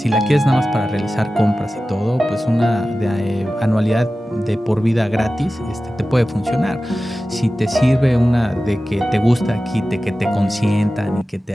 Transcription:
upright piano
Already playing: C#3 F3 G#3 C#4 F5
0.12 G#2 G#5
0.52 D#3 F#5
0.94 G#3
1.35 D#4 F5
1.76 B3
2.20 D#3 D#5
2.60 A#2 F5
3.03 F3
3.44 D4 D5
3.87 A#4 D5
4.31 F4
4.73 F3
5.16 D#2 F#5
5.58 A#2
6.02 D#3
6.46 A#3 F5
6.90 F#3
7.31 A#2
7.66 F5
7.72 D#2 D#5
8.15 B2
8.56 D#3
8.98 B3 F#5
9.40 F#3
9.82 B2
10.23 G#2 F5
10.65 D#3
11.07 G#3

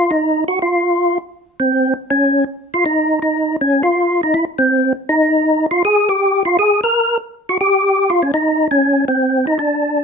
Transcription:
tonewheel organ
Already playing: F4
0.11 D#4
0.48 F#4
0.62 F4
1.60 C4
2.10 C#4
2.74 F4
2.86 D#4
3.22 D#4
3.61 C#4
3.83 F4
4.23 D#4
4.34 E4
4.58 C4
5.09 D#4
5.71 F4
5.85 G#4
6.09 G4
6.45 F4
6.59 G#4
6.84 A#4
7.49 F#4
7.61 G4
8.10 F4
8.23 C#4
8.34 D#4
8.71 C#4
9.08 C4
9.47 D#4
9.59 D4

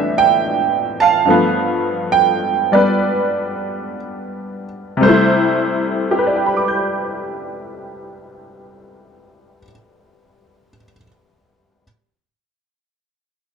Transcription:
honky-tonk piano
Already playing: D2 A2 E3 F3 G3 B3 C4 D4 E4 E5
0.18 G5
1.00 F5 A5
1.25 G2 F3 A3
1.30 B3
2.12 G5
2.72 G3 B3 B4 D5
4.97 C3 G3
5.03 A3 C5
5.09 E4
6.11 G4
6.19 B4
6.27 D5
6.36 G5
6.46 B5
6.57 D6
6.68 G6

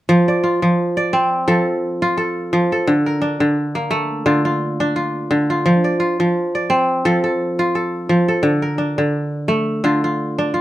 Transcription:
kora
0.09 F3
0.28 D5
0.44 F4
0.62 F3
0.97 D5
1.13 C4
1.48 F3 A4
2.02 F4
2.17 A4
2.53 F3
2.72 A4
2.87 D3
3.06 A#4
3.22 D4
3.40 D3
3.75 A#3
3.91 A3
4.26 D3 F4
4.45 F4
4.80 D4
4.96 F4
5.31 D3
5.50 F4
5.66 F3
5.84 D5
6.00 F4
6.20 F3
6.55 D5
6.70 C4
7.05 F3 A4
7.24 A4
7.59 F4
7.75 A4
8.09 F3
8.28 A4
8.43 D3
8.62 A#4
8.78 D4
8.98 D3
9.48 A3
9.84 D3 F4
10.04 F4
10.38 D4
10.54 F4

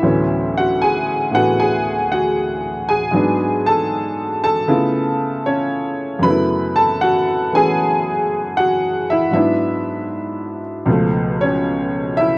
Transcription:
upright piano
Already playing: E4 E5
0.02 D2 A2 E3 F#3 B3 C#4
0.57 F#4 F#5
0.82 G#4 G#5
1.31 A2 D3 E3 A3 B3 F#5
1.36 F#4
1.60 G#4 G#5
2.12 F#4 F#5
2.89 G#4 G#5
3.11 G#2 F#3 B3
3.16 D4
3.66 A4 A5
4.44 A4 A5
4.68 C#3 A3 B3 E4 F4
5.46 C#4 C#5
6.19 F#2 C#3 B5
6.23 F#3 A3 B4
6.28 B3 E4
6.76 A4 A5
7.01 F#4 F#5
7.52 E3 A3 B3 C#4 F#4 G#4 G#5
8.57 F#4 F#5
9.10 E4 E5
9.31 G#2 F#3 B3 E5
9.35 D4 E4
10.85 C#2 B2 F3
10.90 A3
11.41 C#4 C#5
12.17 E4 E5

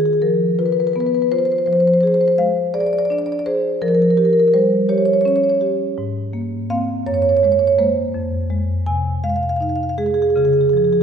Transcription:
marimba
Already playing: D#3 F4
0.00 G#4
0.06 G#4
0.13 G#4
0.22 F3 A#4
0.59 F4 B4
0.66 B4
0.72 B4
0.80 B4
0.87 B4
0.93 B3 B4
1.00 B4
1.06 B4
1.15 B4
1.22 B4
1.32 F4 C5
1.39 C5
1.45 C5
1.52 C5
1.58 C5
1.66 F3 C5
1.73 C5
1.80 C5
1.87 C5
1.94 C5
2.01 G#4 C5
2.07 C5
2.14 C5
2.21 C5
2.28 C5
2.38 G#3 F5
2.74 G#4 D5
2.80 D5
2.87 D5
2.93 D5
2.99 D5
3.05 D5
3.10 D4 D5
3.19 D5
3.26 D5
3.32 D5
3.39 D5
3.46 G#4 C5
3.82 F3 A#4
3.88 A#4
3.95 A#4
4.02 A#4
4.10 A#4
4.17 G4 A#4
4.25 A#4
4.33 A#4
4.40 A#4
4.48 A#4
4.54 G3 C5
4.89 G4 C#5
4.98 C#5
5.05 C#5
5.13 C#5
5.21 C#5
5.25 C#4 C#5
5.36 C#5
5.44 C#5
5.50 C#5
5.61 G4
5.98 G#2
6.33 A#3
6.70 A#3 C4 F5
7.07 F#2 C#5
7.14 C#5
7.22 C#5
7.29 C#5
7.37 C#5
7.43 G#3 C#5
7.52 C#5
7.59 C#5
7.67 C#5
7.79 G#3 A#3 C5
8.14 F2
8.50 G#3
8.86 C3 G#5
9.24 G#3 F5
9.29 F5
9.36 F5
9.43 F5
9.49 F5
9.56 F5
9.60 D#4 F5
9.69 F5
9.76 F5
9.83 F5
9.89 F5
9.98 G#3 G#4
10.06 G#4
10.14 G#4
10.22 G#4
10.30 G#4
10.36 C#3 G#4
10.45 G#4
10.53 G#4
10.61 G#4
10.70 F3 G#4
10.77 G#4
10.84 G#4
10.93 G#4

